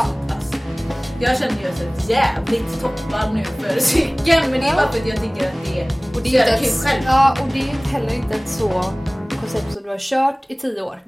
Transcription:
<<
  \new Staff \with { instrumentName = "Analog synth pad" } { \time 4/4 \key cis \minor \tempo 4 = 123 << { b'1~ | b'1~ | b'1~ | b'1 |
gis'1 | } \\ { <b e'>1~ | <b e'>1~ | <b e'>1~ | <b e'>1~ |
<b e'>1 | } >> }
  \new Staff \with { instrumentName = "Grand piano" } { \time 4/4 \key cis \minor r4. r16 <cis' e' gis' b'>16 r2 | r4. r16 <cis' e' gis' b'>16 r2 | r4. r16 <cis' e' gis' b'>16 r2 | r1 |
r4. r16 <cis' e' gis' b'>16 r2 | }
  \new Staff \with { instrumentName = "Reed electric piano" } { \clef bass \time 4/4 \key cis \minor cis8 gis16 r8 e4 r16 gis16 r16 b,16 e8. | fis16 gis16 r8 e16 e16 cis16 r8. cis16 e16 b16 b,16 cis16 r16 | cis8 gis16 r8 e4 r16 gis16 r16 b,16 e8. | fis16 gis16 r8 e16 e16 cis16 r8. cis16 e16 b16 b,16 cis16 r16 |
cis8 gis16 r8 e4 r16 gis16 r16 b,16 e8. | }
  \new Staff \with { instrumentName = "Analog synth bass" } { \clef bass \time 4/4 \key cis \minor cis,4. gis,,4 fis,16 r16 cis,16 r16 cis,8~ | cis,4. gis,,4 r16 e,16 cis,16 r8. | cis,4. gis,,4 fis,16 r16 cis,16 r16 cis,8~ | cis,4. gis,,4 r16 e,16 gis,,16 r16 gis,,16 cis,16 |
cis,4. gis,,4 fis,16 r16 cis,16 r16 cis,8 | }
  \new DrumStaff \with { instrumentName = "Drums" } \drummode { \time 4/4 <hh bd>8 <hh bd>16 bd16 <hc hh sn>8 hh16 sn16 hh8 <hh bd>8 <hc hh sn>16 sn16 hh8 | <hh bd>16 hh16 <hh bd>16 bd16 <hc hh sn>16 bd16 hh8 hh16 sn16 <hh bd>8 <hc hh>16 sn16 <hh sn>16 sn16 | <hh bd>8 <hh bd>16 bd16 <hc hh sn>8 hh16 sn16 hh8 <hh bd>8 <hc hh sn>16 sn16 hh8 | <hh bd>16 hh16 <hh bd>16 bd16 <hc hh sn>16 bd16 hh8 hh16 sn16 <hh bd>8 <hc hh>16 sn16 <hh sn>16 sn16 |
<hh bd>8 <hh bd>16 bd16 <hc hh sn>8 hh16 sn16 hh8 <hh bd>8 <hc hh sn>16 sn16 hh8 | }
>>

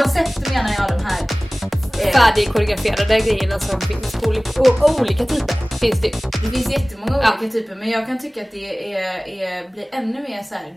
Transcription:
<<
  \new Staff \with { instrumentName = "Analog synth bass" } { \clef bass \time 4/4 \key g \minor \tempo 4 = 143 r16 g,,16 g,,16 g,,16 r16 g,,16 g,,16 g,,16 r16 g,,16 g,,16 g,,16 r16 g,,16 g,,16 g,16 | r16 g,,16 g,,16 g,,16 r16 g,,16 a,,16 g,,16 r16 g,,16 g,,16 g,,16 r16 g,,16 g,,16 g,,16 | r16 bes,,16 bes,,16 bes,,16 r16 bes,,16 bes,,16 bes,,16 r16 bes,,16 bes,,16 bes,,16 r16 bes,,16 bes,,16 bes,16 | r16 bes,,16 bes,,16 bes,,16 r16 bes,,16 c,16 bes,,16 r16 bes,,16 bes,,16 c,16 r16 bes,,16 bes,,16 bes,,16 |
g,,16 r8 g,,8 r2 r8. | }
  \new DrumStaff \with { instrumentName = "Drums" } \drummode { \time 4/4 <hh bd>16 hh16 hho16 hh16 <hc hh bd>16 hh16 hho16 hh16 <hh bd>16 hh16 hho16 hh16 <hc hh bd>16 hh16 hho16 hh16 | <hh bd>16 hh16 hho16 hh16 <hc hh bd>16 hh16 hho16 hh16 <hh bd>16 hh16 hho16 hh16 <hc hh bd>16 <hc hh>16 hho16 hh16 | <hh bd>16 hh16 hho16 hh16 <hc hh bd>16 hh16 hho16 hh16 <hh bd>16 hh16 hho16 hh16 <hc hh bd>16 hh16 hho16 hh16 | <hh bd>16 hh16 hho16 hh16 <hc hh bd>16 hh16 hho16 hh16 <hh bd>16 hh16 hho16 hh16 <hc hh bd>16 <hc hh>16 hho16 hh16 |
bd8. bd16 r4 r4 r4 | }
>>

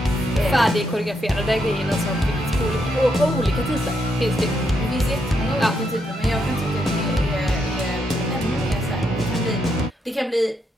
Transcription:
<<
  \new Staff \with { instrumentName = "Lead electric guitar" } { \time 4/4 \key b \phrygian \tempo 4 = 97 r2 r8 e''16 g''4 e''16~ | e''16 d''16 e''2 r4. | r8 g''16 e''16 g''16 e''16 g''16 e''16 g''16 e''16 e''4 r8 | r2. r8 b8 | }
  \new Staff \with { instrumentName = "Distorted electric guitar" } { \clef bass \time 4/4 \key b \phrygian <b, fis b>8 <a, e a>8 r4 <g, d g>4 <a, e a>8 <d a d'>8 | <e, b, e>8 <c g c'>8 <e, b,>8 <b, fis b>4. <c g c'>8 <b, fis b>8~ | <b, fis b>8 <a, e a>8 r4 <g, d g>4 <a, e a>8 <d a d'>8 | <b, fis b>2 <b, fis b>2 | }
  \new Staff \with { instrumentName = "Distorted electric guitar" } { \clef bass \time 4/4 \key b \phrygian <b, fis b>8 <a, e a>8 r4 <g, d g>4 <a, e a>8 <d a d'>8 | <e, b, e>8 <c g c'>8 <e, b,>8 <b, fis b>4. <c g c'>8 <b, fis b>8~ | <b, fis b>8 <a, e a>8 r4 <g, d g>4 <a, e a>8 <d a d'>8 | <b, fis b>1 | }
  \new Staff \with { instrumentName = "Picked electric bass" } { \clef bass \time 4/4 \key b \phrygian b,,8 a,,8 r4 g,,4 a,,8 d,8 | e,,8 c,8 e,,8 b,,4. c,8 b,,8~ | b,,8 a,,8 r4 g,,4 a,,8 d,8 | b,,4 b,,8 fis,,8 fis,,8 b,,8 b,,8 dis,8 | }
  \new DrumStaff \with { instrumentName = "Drums" } \drummode { \time 4/4 <hho bd>8 bd8 <hho sn>4 <hho bd>4 <hho sn>8 bd8 | <hho bd>4 <hho sn>8 bd8 hho4 <hho sn>8 bd8 | <hho bd>8 bd8 <hho sn>4 <hho bd>4 <hho sn>8 bd8 | <cymc bd>8 cymr8 <cymr sn>8 cymr16 sn16 bd8 toml16 sn16 sn8 sn16 tomfh16 | }
>>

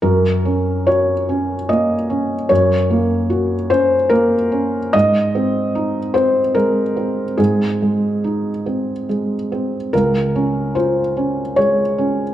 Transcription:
\new Staff \with { instrumentName = "Felt piano" } { \time 3/4 \key ges \lydian \tempo 4 = 73 << { bes'4 des''4 ees''4 | des''4. c''8 bes'4 | ees''4. c''8 bes'4 | aes'2 r4 |
bes'4 c''4 des''4 | } \\ { ges,8 des'8 ges'8 des'8 bes8 des'8 | ges,8 bes8 ges'8 des'8 bes8 des'8 | aes,8 c'8 ees'8 c'8 aes8 c'8 | aes,8 aes8 ees'8 c'8 aes8 c'8 |
des,8 des'8 f'8 des'8 aes8 des'8 | } >> }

